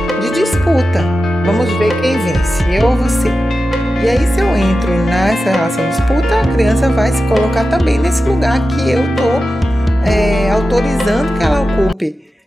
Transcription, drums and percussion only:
0.09 cross-stick loud
0.53 kick medium
1.90 cross-stick loud
2.35 kick medium
2.60 kick loud
2.81 kick loud
3.73 cross-stick loud
4.16 kick medium
5.54 cross-stick loud
5.98 kick medium
6.44 kick loud
7.36 cross-stick loud
7.80 kick medium
9.18 cross-stick loud
9.62 kick medium
9.87 kick loud
10.08 kick loud
11.00 cross-stick loud
11.44 kick medium

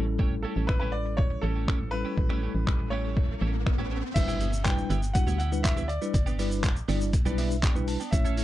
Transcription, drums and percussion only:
0.19 kick loud
0.69 finger snap loud
0.69 kick loud
1.18 kick loud
1.68 finger snap loud
1.68 kick loud
2.18 kick loud
2.30 finger snap medium
2.67 finger snap loud
2.67 kick loud
3.17 kick loud
3.66 finger snap loud
3.66 kick loud
4.16 kick loud
4.16 closed hi-hat medium
4.16 crash loud
4.16 shaker medium
4.28 shaker soft
4.41 closed hi-hat medium
4.41 shaker medium
4.53 shaker medium
4.65 kick loud
4.65 clap loud
4.65 closed hi-hat medium
4.65 shaker medium
4.78 shaker medium
4.90 closed hi-hat soft
4.90 shaker soft
5.03 shaker medium
5.15 kick loud
5.15 closed hi-hat medium
5.15 shaker medium
5.27 shaker medium
5.40 closed hi-hat medium
5.40 shaker medium
5.52 shaker medium
5.65 kick loud
5.65 clap loud
5.65 closed hi-hat medium
5.65 shaker medium
5.77 shaker medium
5.89 closed hi-hat medium
5.89 shaker medium
6.02 shaker medium
6.14 kick loud
6.14 closed hi-hat medium
6.14 shaker medium
6.27 shaker medium
6.39 open hi-hat medium
6.39 shaker medium
6.51 shaker medium
6.64 kick loud
6.64 clap loud
6.64 closed hi-hat medium
6.64 shaker medium
6.76 shaker medium
6.89 open hi-hat medium
6.89 shaker soft
7.01 shaker medium
7.13 kick loud
7.13 closed hi-hat medium
7.13 shaker medium
7.26 shaker soft
7.38 open hi-hat medium
7.38 shaker medium
7.51 shaker medium
7.63 kick loud
7.63 clap loud
7.63 closed hi-hat medium
7.63 shaker medium
7.75 shaker medium
7.88 open hi-hat medium
7.88 shaker medium
8.00 shaker medium
8.13 kick loud
8.13 closed hi-hat medium
8.13 shaker medium
8.25 shaker medium
8.37 open hi-hat medium
8.37 shaker medium

